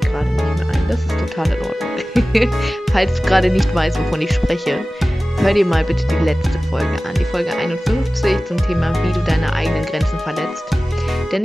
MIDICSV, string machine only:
0, 0, Header, 1, 2, 480
1, 0, Start_track
1, 0, Key_signature, 4, "major"
1, 0, Tempo, 713436
1, 16, Time_signature, 4, 2, 24, 8
1, 7644, End_track
2, 0, Start_track
2, 0, Title_t, "String machine"
2, 0, Program_c, 0, 50
2, 14, Note_on_c, 0, 69, 96
2, 15, Note_on_c, 0, 81, 96
2, 956, Note_off_c, 0, 69, 0
2, 957, Note_off_c, 0, 81, 0
2, 979, Note_on_c, 0, 68, 90
2, 979, Note_on_c, 0, 80, 98
2, 1918, Note_off_c, 0, 68, 0
2, 1919, Note_off_c, 0, 80, 0
2, 1933, Note_on_c, 0, 87, 99
2, 1936, Note_on_c, 0, 75, 91
2, 3348, Note_off_c, 0, 87, 0
2, 3349, Note_off_c, 0, 75, 0
2, 3376, Note_on_c, 0, 73, 82
2, 3376, Note_on_c, 0, 85, 91
2, 3846, Note_off_c, 0, 85, 0
2, 3847, Note_off_c, 0, 73, 0
2, 3858, Note_on_c, 0, 71, 98
2, 3858, Note_on_c, 0, 83, 102
2, 5749, Note_off_c, 0, 71, 0
2, 5749, Note_off_c, 0, 83, 0
2, 5776, Note_on_c, 0, 80, 98
2, 5777, Note_on_c, 0, 68, 94
2, 6950, Note_off_c, 0, 80, 0
2, 6951, Note_off_c, 0, 68, 0
2, 6973, Note_on_c, 0, 71, 85
2, 6973, Note_on_c, 0, 83, 102
2, 7644, Note_off_c, 0, 71, 0
2, 7644, Note_off_c, 0, 83, 0
2, 7644, End_track
0, 0, End_of_file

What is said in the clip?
gerade nicht mehr ein. Das ist total in Ordnung. Falls du gerade nicht weißt, wovon ich spreche, hör dir mal bitte die letzte Folge an, die Folge 51 zum Thema, wie du deine eigenen Grenzen verletzt. Denn